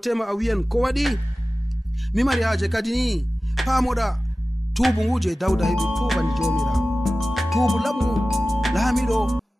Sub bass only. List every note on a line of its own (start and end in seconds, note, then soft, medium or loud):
0.42 0.85 A1 medium
0.90 1.33 A1 loud
1.37 1.80 A1 medium
1.85 2.27 A1 medium
2.32 2.75 E2 medium
2.94 3.38 A1 medium
3.42 3.85 A1 loud
3.90 4.33 A1 medium
4.37 4.80 A1 medium
4.85 5.28 E2 medium
5.48 5.91 A1 medium
5.95 6.38 A1 loud
6.42 6.85 A1 medium
6.89 7.32 A1 medium
7.37 7.80 E2 medium
8.01 8.44 A1 medium
8.48 8.91 A1 loud
8.95 9.38 A1 medium